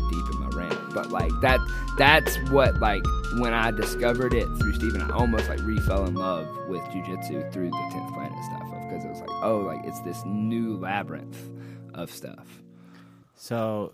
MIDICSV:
0, 0, Header, 1, 6, 480
1, 0, Start_track
1, 0, Key_signature, -5, "minor"
1, 0, Tempo, 389610
1, 1833, Time_signature, 4, 2, 24, 8
1, 16304, End_track
2, 0, Start_track
2, 0, Title_t, "Flute"
2, 0, Program_c, 0, 73
2, 158, Note_on_c, 0, 87, 93
2, 343, Note_off_c, 0, 87, 0
2, 395, Note_on_c, 0, 85, 84
2, 581, Note_off_c, 0, 85, 0
2, 622, Note_on_c, 0, 89, 81
2, 1078, Note_off_c, 0, 89, 0
2, 1117, Note_on_c, 0, 89, 94
2, 1303, Note_off_c, 0, 89, 0
2, 1361, Note_on_c, 0, 85, 91
2, 1545, Note_off_c, 0, 85, 0
2, 1595, Note_on_c, 0, 87, 88
2, 1781, Note_off_c, 0, 87, 0
2, 1841, Note_on_c, 0, 89, 110
2, 2025, Note_off_c, 0, 89, 0
2, 2065, Note_on_c, 0, 90, 90
2, 2255, Note_off_c, 0, 90, 0
2, 2316, Note_on_c, 0, 89, 81
2, 2502, Note_off_c, 0, 89, 0
2, 2554, Note_on_c, 0, 93, 95
2, 3005, Note_off_c, 0, 93, 0
2, 3028, Note_on_c, 0, 89, 97
2, 3707, Note_off_c, 0, 89, 0
2, 3752, Note_on_c, 0, 87, 118
2, 3939, Note_off_c, 0, 87, 0
2, 3988, Note_on_c, 0, 89, 93
2, 4177, Note_off_c, 0, 89, 0
2, 4232, Note_on_c, 0, 87, 82
2, 4419, Note_off_c, 0, 87, 0
2, 4475, Note_on_c, 0, 90, 80
2, 4925, Note_off_c, 0, 90, 0
2, 4952, Note_on_c, 0, 90, 97
2, 5139, Note_off_c, 0, 90, 0
2, 5199, Note_on_c, 0, 85, 85
2, 5384, Note_off_c, 0, 85, 0
2, 5431, Note_on_c, 0, 87, 77
2, 5618, Note_off_c, 0, 87, 0
2, 5670, Note_on_c, 0, 89, 102
2, 5858, Note_off_c, 0, 89, 0
2, 5922, Note_on_c, 0, 90, 86
2, 6105, Note_off_c, 0, 90, 0
2, 6150, Note_on_c, 0, 89, 93
2, 6338, Note_off_c, 0, 89, 0
2, 6395, Note_on_c, 0, 92, 88
2, 6845, Note_off_c, 0, 92, 0
2, 6873, Note_on_c, 0, 89, 93
2, 7267, Note_off_c, 0, 89, 0
2, 7589, Note_on_c, 0, 73, 112
2, 7777, Note_off_c, 0, 73, 0
2, 7828, Note_on_c, 0, 75, 85
2, 8017, Note_off_c, 0, 75, 0
2, 8077, Note_on_c, 0, 73, 86
2, 8263, Note_off_c, 0, 73, 0
2, 8310, Note_on_c, 0, 77, 80
2, 8763, Note_off_c, 0, 77, 0
2, 8798, Note_on_c, 0, 77, 87
2, 8983, Note_off_c, 0, 77, 0
2, 9031, Note_on_c, 0, 73, 91
2, 9219, Note_off_c, 0, 73, 0
2, 9280, Note_on_c, 0, 75, 78
2, 9464, Note_off_c, 0, 75, 0
2, 9517, Note_on_c, 0, 77, 104
2, 9702, Note_off_c, 0, 77, 0
2, 9753, Note_on_c, 0, 78, 83
2, 9940, Note_off_c, 0, 78, 0
2, 9993, Note_on_c, 0, 77, 82
2, 10180, Note_off_c, 0, 77, 0
2, 10240, Note_on_c, 0, 81, 84
2, 10688, Note_off_c, 0, 81, 0
2, 10711, Note_on_c, 0, 77, 86
2, 11389, Note_off_c, 0, 77, 0
2, 11433, Note_on_c, 0, 77, 89
2, 12824, Note_off_c, 0, 77, 0
2, 16304, End_track
3, 0, Start_track
3, 0, Title_t, "Synth bell"
3, 0, Program_c, 1, 98
3, 0, Note_on_c, 1, 85, 103
3, 1304, Note_off_c, 1, 85, 0
3, 1835, Note_on_c, 1, 84, 97
3, 3225, Note_off_c, 1, 84, 0
3, 3753, Note_on_c, 1, 87, 98
3, 5144, Note_off_c, 1, 87, 0
3, 5675, Note_on_c, 1, 89, 112
3, 7065, Note_off_c, 1, 89, 0
3, 7592, Note_on_c, 1, 85, 97
3, 8983, Note_off_c, 1, 85, 0
3, 9515, Note_on_c, 1, 84, 92
3, 10905, Note_off_c, 1, 84, 0
3, 11432, Note_on_c, 1, 85, 79
3, 12823, Note_off_c, 1, 85, 0
3, 16304, End_track
4, 0, Start_track
4, 0, Title_t, "Ambient pad"
4, 0, Program_c, 2, 92
4, 0, Note_on_c, 2, 53, 78
4, 0, Note_on_c, 2, 58, 71
4, 0, Note_on_c, 2, 61, 84
4, 1814, Note_off_c, 2, 53, 0
4, 1814, Note_off_c, 2, 58, 0
4, 1814, Note_off_c, 2, 61, 0
4, 1833, Note_on_c, 2, 53, 77
4, 1833, Note_on_c, 2, 60, 70
4, 1833, Note_on_c, 2, 69, 85
4, 3734, Note_off_c, 2, 53, 0
4, 3734, Note_off_c, 2, 60, 0
4, 3734, Note_off_c, 2, 69, 0
4, 3753, Note_on_c, 2, 51, 79
4, 3753, Note_on_c, 2, 58, 70
4, 3753, Note_on_c, 2, 66, 85
4, 5654, Note_off_c, 2, 51, 0
4, 5654, Note_off_c, 2, 58, 0
4, 5654, Note_off_c, 2, 66, 0
4, 5673, Note_on_c, 2, 49, 78
4, 5673, Note_on_c, 2, 56, 72
4, 5673, Note_on_c, 2, 65, 86
4, 7574, Note_off_c, 2, 49, 0
4, 7574, Note_off_c, 2, 56, 0
4, 7574, Note_off_c, 2, 65, 0
4, 7593, Note_on_c, 2, 46, 76
4, 7594, Note_on_c, 2, 53, 68
4, 7594, Note_on_c, 2, 61, 83
4, 9494, Note_off_c, 2, 46, 0
4, 9494, Note_off_c, 2, 53, 0
4, 9494, Note_off_c, 2, 61, 0
4, 9513, Note_on_c, 2, 57, 84
4, 9514, Note_on_c, 2, 41, 74
4, 9514, Note_on_c, 2, 48, 70
4, 11414, Note_off_c, 2, 41, 0
4, 11414, Note_off_c, 2, 48, 0
4, 11414, Note_off_c, 2, 57, 0
4, 11433, Note_on_c, 2, 46, 75
4, 11433, Note_on_c, 2, 53, 70
4, 11433, Note_on_c, 2, 61, 80
4, 15563, Note_off_c, 2, 46, 0
4, 15563, Note_off_c, 2, 53, 0
4, 15563, Note_off_c, 2, 61, 0
4, 16304, End_track
5, 0, Start_track
5, 0, Title_t, "808-style bass"
5, 0, Program_c, 3, 38
5, 0, Note_on_c, 3, 34, 113
5, 719, Note_off_c, 3, 34, 0
5, 1474, Note_on_c, 3, 32, 110
5, 1713, Note_on_c, 3, 46, 98
5, 1731, Note_off_c, 3, 32, 0
5, 1827, Note_off_c, 3, 46, 0
5, 1833, Note_on_c, 3, 29, 113
5, 2524, Note_off_c, 3, 29, 0
5, 2553, Note_on_c, 3, 33, 105
5, 3244, Note_off_c, 3, 33, 0
5, 3273, Note_on_c, 3, 36, 111
5, 3388, Note_off_c, 3, 36, 0
5, 3393, Note_on_c, 3, 29, 111
5, 3739, Note_off_c, 3, 29, 0
5, 3752, Note_on_c, 3, 27, 116
5, 5143, Note_off_c, 3, 27, 0
5, 5313, Note_on_c, 3, 27, 108
5, 5659, Note_off_c, 3, 27, 0
5, 5673, Note_on_c, 3, 37, 115
5, 6364, Note_off_c, 3, 37, 0
5, 6393, Note_on_c, 3, 37, 109
5, 7084, Note_off_c, 3, 37, 0
5, 7113, Note_on_c, 3, 37, 111
5, 7228, Note_off_c, 3, 37, 0
5, 7234, Note_on_c, 3, 37, 113
5, 7473, Note_on_c, 3, 44, 98
5, 7491, Note_off_c, 3, 37, 0
5, 7587, Note_off_c, 3, 44, 0
5, 16304, End_track
6, 0, Start_track
6, 0, Title_t, "Drums"
6, 154, Note_on_c, 9, 42, 86
6, 154, Note_on_c, 9, 46, 90
6, 233, Note_off_c, 9, 42, 0
6, 233, Note_on_c, 9, 42, 68
6, 277, Note_off_c, 9, 46, 0
6, 313, Note_off_c, 9, 42, 0
6, 313, Note_on_c, 9, 42, 49
6, 393, Note_off_c, 9, 42, 0
6, 393, Note_on_c, 9, 42, 92
6, 516, Note_off_c, 9, 42, 0
6, 633, Note_on_c, 9, 42, 87
6, 756, Note_off_c, 9, 42, 0
6, 871, Note_on_c, 9, 39, 97
6, 873, Note_on_c, 9, 42, 65
6, 874, Note_on_c, 9, 38, 120
6, 994, Note_off_c, 9, 39, 0
6, 997, Note_off_c, 9, 38, 0
6, 997, Note_off_c, 9, 42, 0
6, 1113, Note_on_c, 9, 42, 51
6, 1193, Note_off_c, 9, 42, 0
6, 1193, Note_on_c, 9, 42, 69
6, 1274, Note_off_c, 9, 42, 0
6, 1274, Note_on_c, 9, 42, 83
6, 1354, Note_off_c, 9, 42, 0
6, 1354, Note_on_c, 9, 42, 56
6, 1473, Note_off_c, 9, 42, 0
6, 1473, Note_on_c, 9, 42, 89
6, 1474, Note_on_c, 9, 36, 98
6, 1474, Note_on_c, 9, 37, 100
6, 1593, Note_off_c, 9, 42, 0
6, 1593, Note_on_c, 9, 42, 88
6, 1597, Note_off_c, 9, 36, 0
6, 1597, Note_off_c, 9, 37, 0
6, 1716, Note_off_c, 9, 42, 0
6, 1833, Note_on_c, 9, 36, 112
6, 1833, Note_on_c, 9, 42, 77
6, 1956, Note_off_c, 9, 36, 0
6, 1956, Note_off_c, 9, 42, 0
6, 2073, Note_on_c, 9, 46, 91
6, 2196, Note_off_c, 9, 46, 0
6, 2313, Note_on_c, 9, 42, 92
6, 2433, Note_on_c, 9, 37, 88
6, 2436, Note_off_c, 9, 42, 0
6, 2553, Note_on_c, 9, 36, 99
6, 2553, Note_on_c, 9, 42, 85
6, 2556, Note_off_c, 9, 37, 0
6, 2676, Note_off_c, 9, 36, 0
6, 2677, Note_off_c, 9, 42, 0
6, 2790, Note_on_c, 9, 39, 94
6, 2793, Note_on_c, 9, 38, 118
6, 2793, Note_on_c, 9, 42, 65
6, 2914, Note_off_c, 9, 39, 0
6, 2916, Note_off_c, 9, 42, 0
6, 2917, Note_off_c, 9, 38, 0
6, 3033, Note_on_c, 9, 42, 81
6, 3156, Note_off_c, 9, 42, 0
6, 3273, Note_on_c, 9, 36, 104
6, 3273, Note_on_c, 9, 42, 87
6, 3393, Note_off_c, 9, 36, 0
6, 3393, Note_on_c, 9, 36, 96
6, 3396, Note_off_c, 9, 42, 0
6, 3513, Note_on_c, 9, 42, 79
6, 3517, Note_off_c, 9, 36, 0
6, 3636, Note_off_c, 9, 42, 0
6, 3752, Note_on_c, 9, 36, 116
6, 3752, Note_on_c, 9, 42, 76
6, 3876, Note_off_c, 9, 36, 0
6, 3876, Note_off_c, 9, 42, 0
6, 3992, Note_on_c, 9, 42, 86
6, 3992, Note_on_c, 9, 46, 91
6, 4073, Note_off_c, 9, 42, 0
6, 4073, Note_on_c, 9, 42, 68
6, 4116, Note_off_c, 9, 46, 0
6, 4153, Note_off_c, 9, 42, 0
6, 4153, Note_on_c, 9, 42, 52
6, 4233, Note_off_c, 9, 42, 0
6, 4233, Note_on_c, 9, 42, 90
6, 4356, Note_off_c, 9, 42, 0
6, 4473, Note_on_c, 9, 42, 89
6, 4596, Note_off_c, 9, 42, 0
6, 4711, Note_on_c, 9, 39, 95
6, 4713, Note_on_c, 9, 42, 66
6, 4714, Note_on_c, 9, 38, 117
6, 4834, Note_off_c, 9, 39, 0
6, 4836, Note_off_c, 9, 42, 0
6, 4837, Note_off_c, 9, 38, 0
6, 4952, Note_on_c, 9, 42, 53
6, 5033, Note_off_c, 9, 42, 0
6, 5033, Note_on_c, 9, 42, 69
6, 5112, Note_off_c, 9, 42, 0
6, 5112, Note_on_c, 9, 42, 86
6, 5193, Note_off_c, 9, 42, 0
6, 5193, Note_on_c, 9, 42, 56
6, 5313, Note_off_c, 9, 42, 0
6, 5313, Note_on_c, 9, 42, 90
6, 5314, Note_on_c, 9, 36, 97
6, 5314, Note_on_c, 9, 37, 99
6, 5433, Note_off_c, 9, 42, 0
6, 5433, Note_on_c, 9, 42, 91
6, 5437, Note_off_c, 9, 36, 0
6, 5437, Note_off_c, 9, 37, 0
6, 5556, Note_off_c, 9, 42, 0
6, 5673, Note_on_c, 9, 36, 117
6, 5673, Note_on_c, 9, 42, 76
6, 5796, Note_off_c, 9, 36, 0
6, 5796, Note_off_c, 9, 42, 0
6, 5913, Note_on_c, 9, 42, 71
6, 5913, Note_on_c, 9, 46, 91
6, 5973, Note_off_c, 9, 42, 0
6, 5973, Note_on_c, 9, 42, 72
6, 6033, Note_off_c, 9, 42, 0
6, 6033, Note_on_c, 9, 42, 73
6, 6036, Note_off_c, 9, 46, 0
6, 6093, Note_off_c, 9, 42, 0
6, 6093, Note_on_c, 9, 42, 71
6, 6153, Note_off_c, 9, 42, 0
6, 6153, Note_on_c, 9, 42, 93
6, 6273, Note_on_c, 9, 37, 91
6, 6276, Note_off_c, 9, 42, 0
6, 6393, Note_on_c, 9, 36, 100
6, 6393, Note_on_c, 9, 42, 87
6, 6396, Note_off_c, 9, 37, 0
6, 6516, Note_off_c, 9, 36, 0
6, 6516, Note_off_c, 9, 42, 0
6, 6631, Note_on_c, 9, 39, 94
6, 6633, Note_on_c, 9, 42, 64
6, 6634, Note_on_c, 9, 38, 123
6, 6754, Note_off_c, 9, 39, 0
6, 6756, Note_off_c, 9, 42, 0
6, 6757, Note_off_c, 9, 38, 0
6, 6873, Note_on_c, 9, 42, 86
6, 6996, Note_off_c, 9, 42, 0
6, 7113, Note_on_c, 9, 36, 101
6, 7113, Note_on_c, 9, 42, 76
6, 7193, Note_off_c, 9, 42, 0
6, 7193, Note_on_c, 9, 42, 75
6, 7234, Note_off_c, 9, 36, 0
6, 7234, Note_on_c, 9, 36, 93
6, 7273, Note_off_c, 9, 42, 0
6, 7273, Note_on_c, 9, 42, 74
6, 7353, Note_off_c, 9, 42, 0
6, 7353, Note_on_c, 9, 42, 69
6, 7357, Note_off_c, 9, 36, 0
6, 7473, Note_off_c, 9, 42, 0
6, 7473, Note_on_c, 9, 42, 71
6, 7596, Note_off_c, 9, 42, 0
6, 16304, End_track
0, 0, End_of_file